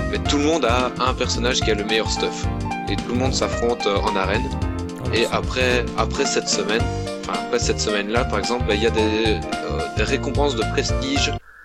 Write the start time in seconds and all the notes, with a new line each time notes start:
Already playing: D#3 A#3 C4 G4 A#4
0.00 D2 G3 C4 D#4 F4 D#5
0.15 D#2 G3 C4 D#4 G4, closed hi-hat
0.25 F2 D#3 F3 A3 C4 D#4 F4 A4 F5, kick, closed hi-hat
0.42 closed hi-hat
0.53 closed hi-hat
0.69 F2 A3 D#4 F4 A4, kick, closed hi-hat
0.80 A3 D#4 F4 A4, muted fingered electric bass stroke, snare, closed hi-hat
0.96 F3, closed hi-hat
1.07 kick, open hi-hat
1.24 F2 A3 D#4 F4 A4, closed hi-hat
1.34 A#1 D3 F3 A#3 D4 F4 G#4, closed hi-hat
1.42 A4
1.51 muted fingered electric bass stroke, closed hi-hat
1.62 C2 F5, kick, closed hi-hat
1.78 A3 A#3 D4 A4, closed hi-hat
1.89 G5, snare, closed hi-hat
2.05 A5, kick, closed hi-hat
2.16 F3 A3 A#3 D4 A4 G5, open hi-hat
2.33 closed hi-hat
2.43 G1 D3 F3 G3 A#3 D4 F4 G4, kick, closed hi-hat
2.61 closed hi-hat
2.65 A5
2.71 G5, closed hi-hat
2.87 G1 G3 A#3 F4 G4, closed hi-hat
2.98 G3 A#3 F4 G4, snare, closed hi-hat
3.14 G2, closed hi-hat
3.25 D#2 D#3 G3 C4 D#4 G4 A#4, kick, open hi-hat
3.41 G3 C4 D#4 G4 D5, closed hi-hat
3.53 D#5, kick, closed hi-hat
3.69 closed hi-hat
3.80 G5, closed hi-hat
3.96 G3 C4 D#4 G4, kick, closed hi-hat
4.07 A#5, snare, closed hi-hat
4.23 D#2 G3 C4 D#4 G4, closed hi-hat
4.34 D2 G3 C4 D#4 G4 A5, kick, open hi-hat
4.50 D#2 G3 C4 D#4 G4, closed hi-hat
4.61 F2 D#3 F3 A3 C4 D#4 F4 A4, kick, closed hi-hat
4.79 closed hi-hat
4.89 closed hi-hat
5.05 F2 A3 D#4 F4 A4, closed hi-hat
5.16 A3 D#4 F4 A4, muted fingered electric bass stroke, snare, closed hi-hat
5.33 F3, closed hi-hat
5.43 kick, open hi-hat
5.60 F2 A3 D#4 F4 A4, closed hi-hat
5.71 A#1 D3 F3 A#3 D4 A4, snare, closed hi-hat
5.87 snare, closed hi-hat
5.98 C2, closed hi-hat
6.15 A3 A#3 D4 A4, snare, closed hi-hat
6.25 F5, snare, closed hi-hat
6.42 closed hi-hat
6.47 C#5
6.52 F3 A3 A#3 D4 A4 A#4 D5, snare, open hi-hat
6.69 snare, closed hi-hat
6.79 G1 D3 G3 A#3 D4 F4 G4 A#4 F5, kick, closed hi-hat, crash, tambourine
7.06 D5, closed hi-hat, tambourine
7.24 A#3 F4 G4 A#4, muted fingered electric bass stroke, closed hi-hat
7.33 A#3 F4 G4 A#4 F5, snare, closed hi-hat, tambourine
7.62 D#2 D#3 A#3 C4 D#4 G4 C5, kick, open hi-hat, tambourine
7.78 C4 D#4 G4 C5, closed hi-hat
7.89 D#5, closed hi-hat, tambourine
8.16 D2 F5, kick, closed hi-hat, tambourine
8.33 C4 D#4 G4 C5, closed hi-hat
8.43 G5, snare, closed hi-hat, tambourine
8.60 D#2 C4 D#4 G4 C5, kick
8.71 D2 A#3 D#4 G4 A4 G5, open hi-hat
8.87 D#2 C4 D#4 G4 C5, closed hi-hat
8.97 F2 D#3 G#3 A3 D#4 F4 A4 C5 D#5 A5, closed hi-hat, tambourine
9.05 A3
9.25 D#2 G5, kick, closed hi-hat, tambourine
9.42 D#4 F4 A4 D#5, closed hi-hat
9.52 D#4 F4 A4 D#5 F5, muted fingered electric bass stroke, snare, closed hi-hat, tambourine
9.70 D2
9.79 F5, open hi-hat, tambourine
9.96 C2 D#4 F4 A4 D#5, kick, closed hi-hat
10.07 A#1 D3 A#3 F4 A4 D5, closed hi-hat, tambourine
10.35 A#1, kick, closed hi-hat, tambourine
10.51 D4 A4 A#4 D5, closed hi-hat
10.61 A1 F5, snare, closed hi-hat, tambourine
10.88 A#1 A#3 D4 F4 A4 A#4 C5 D5, kick, open hi-hat
11.06 closed hi-hat
11.16 G1 G3 A#3 F4 G4 A#4 D5 F5, kick, closed hi-hat, tambourine